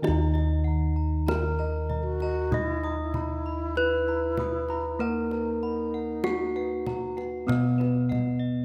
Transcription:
0.00 1.24 D#3 medium
0.00 2.51 D#3 medium
0.00 3.72 D#4 medium
0.00 0.32 D#5 medium
0.04 7.46 D#2 loud
0.04 1.28 D#4 medium
0.04 0.39 A#5 medium
0.04 kendang high medium
0.34 0.63 D#5 medium
0.34 0.70 D#5 medium
0.34 kendang slap soft
0.64 0.94 F#5 medium
0.64 1.01 A#5 soft
0.96 1.25 A#5 medium
1.27 1.35 E4 soft
1.27 2.52 A#4 medium
1.27 1.56 A#5 medium
1.27 1.63 A#5 medium
1.27 kendang slap soft
1.27 kendang high medium
1.59 1.94 D#5 medium
1.59 1.88 A#5 medium
1.89 2.18 D#5 medium
1.89 2.25 A#5 medium
1.89 kendang low soft
2.00 2.63 F#4 loud
2.00 2.04 A#4 loud
2.20 2.56 D#5 medium
2.20 2.50 A#5 medium
2.20 kendang slap soft
2.51 5.00 D#4 medium
2.51 3.77 D#5 medium
2.51 2.87 B5 medium
2.51 2.81 D#6 medium
2.51 kendang low medium
2.62 3.00 E4 loud
2.83 3.18 A#5 medium
2.83 3.12 D#6 medium
2.83 kendang slap soft
3.01 5.10 E4 loud
3.14 3.43 A#5 medium
3.14 3.49 B5 medium
3.14 kendang slap soft
3.14 kendang low medium
3.46 3.74 B5 medium
3.75 3.85 E4 soft
3.75 5.01 B4 medium
3.75 4.11 B5 medium
3.75 4.06 B5 medium
3.75 kendang slap soft
4.08 4.42 A#5 medium
4.08 4.36 B5 medium
4.37 4.73 B5 medium
4.37 4.67 D#6 soft
4.37 kendang slap soft
4.37 kendang high soft
4.37 kendang low medium
4.69 5.04 A#5 medium
4.69 4.98 B5 medium
4.69 kendang slap soft
4.99 7.48 A#3 medium
4.99 6.24 A#4 medium
4.99 8.65 A#4 medium
4.99 5.35 F#5 medium
4.99 5.30 A#5 medium
5.08 7.52 D#4 medium
5.31 5.66 B4 medium
5.31 5.61 A#5 medium
5.31 kendang slap soft
5.63 5.97 F#5 medium
5.63 5.91 B5 medium
5.94 6.22 F#5 medium
6.24 6.33 E4 soft
6.24 7.48 F#4 medium
6.24 6.53 F#5 medium
6.24 6.59 F#5 medium
6.24 kendang slap soft
6.24 kendang high medium
6.56 6.90 B4 medium
6.56 6.84 F#5 medium
6.86 7.21 F#5 medium
6.86 7.15 A#5 medium
6.86 kendang high soft
6.86 kendang low soft
7.17 7.52 B4 medium
7.17 7.46 F#5 medium
7.17 kendang slap soft
7.47 8.65 B2 medium
7.47 8.65 B3 medium
7.47 7.76 B4 soft
7.47 7.83 D#5 medium
7.47 kendang high medium
7.47 kendang low medium
7.78 8.07 B4 medium
7.78 8.14 B4 medium
7.78 kendang slap soft
8.09 8.45 D#5 medium
8.09 8.38 F#5 medium
8.09 kendang slap soft
8.09 kendang low medium
8.39 8.65 D#5 medium

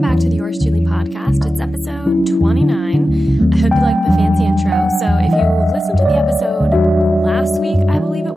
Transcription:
0.00 2.02 F#3 medium
0.00 2.02 C#4 soft
0.00 2.02 E4 medium
0.07 0.35 E2 medium
0.60 0.74 D2 medium
0.74 1.02 E2 medium
1.27 1.41 C#2 medium
1.41 2.22 D2 medium
2.06 2.52 F#3 medium
2.06 2.53 C#4 medium
2.06 2.53 E4 medium
2.41 2.57 E2 medium
2.60 2.71 D3 medium
2.93 3.05 D3 medium
3.07 3.24 D2 medium
3.27 3.38 C#2 medium
3.39 3.69 D#2 medium
3.39 4.03 F#3 medium
3.39 4.02 A3 medium
3.39 4.03 C4 soft
3.71 3.90 D2 medium
3.71 4.75 G5 medium
4.06 4.89 E2 loud
4.06 6.69 F#3 medium
4.06 6.68 G3 soft
4.06 6.69 D4 soft
4.72 5.35 F#5 loud
5.07 5.23 E2 medium
5.27 5.38 E3 medium
5.33 5.39 D#5 medium
5.39 5.69 E2 medium
5.39 6.02 E5 medium
5.93 6.05 F#2 medium
5.99 6.05 C#5 medium
6.05 6.35 D2 medium
6.05 6.74 D5 medium
6.60 6.71 D2 medium
6.72 7.55 E2 loud
6.72 7.68 G3 soft
6.72 7.68 D4 soft
6.72 7.69 F#4 medium
6.72 8.36 E5 medium
7.74 7.95 F#2 medium
7.93 8.36 E3 medium

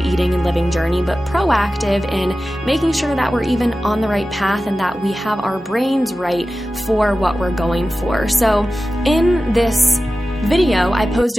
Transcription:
0.00 5.14 C#2 medium
0.00 5.18 C#3 medium
0.00 6.30 C#4 medium
0.00 7.91 F#4 medium
0.00 11.23 G#4 medium
0.00 0.19 A#4 medium
0.00 6.64 G#5 medium
0.00 11.23 G#5 medium
0.19 1.53 G#4 medium
1.55 2.49 G#4 medium
2.46 4.69 C#5 medium
5.17 11.23 G#1 medium
5.17 11.23 B3 medium
5.69 11.23 D#4 medium

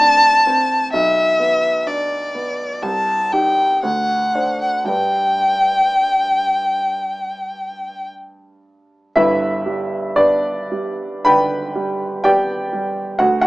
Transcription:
0.00 0.95 A2 soft
0.00 0.47 C4 soft
0.00 0.95 D4 soft
0.00 0.92 A5 loud
0.47 0.94 C4 soft
0.93 2.79 B1 medium
0.93 1.88 E5 medium
1.40 2.15 B3 soft
1.86 2.63 D4 soft
1.86 2.84 D5 medium
2.35 2.83 B3 soft
2.82 3.81 C2 medium
2.82 3.34 A5 medium
3.32 3.80 D#4 soft
3.32 3.80 G4 soft
3.32 3.83 G5 medium
3.83 4.86 D2 soft
3.83 4.61 F#5 medium
4.35 4.85 D4 soft
4.35 4.86 C5 soft
4.62 4.88 F#5 medium
4.85 9.10 G2 soft
4.85 9.10 G3 soft
4.85 9.11 D4 soft
4.85 9.11 B4 soft
4.85 8.07 G5 medium
9.16 11.22 G1 medium
9.16 11.22 G2 medium
9.16 10.13 E4 medium
9.16 10.13 B4 medium
9.16 10.16 E5 medium
9.66 10.49 G3 soft
10.16 11.04 B3 soft
10.16 11.22 D4 medium
10.16 11.22 B4 medium
10.16 11.25 D5 medium
10.72 11.57 G3 soft
11.25 12.05 D3 medium
11.25 12.21 B4 medium
11.25 12.21 G5 medium
11.25 12.24 B5 loud
11.75 12.53 G3 soft
12.24 13.01 B3 soft
12.24 13.16 G4 medium
12.24 13.16 D5 medium
12.24 13.19 G5 medium
12.73 13.20 G3 soft
13.19 13.46 D2 medium
13.19 13.41 F#4 medium
13.19 13.40 F#5 medium
13.41 13.46 F#4 medium
13.41 13.46 F#5 medium

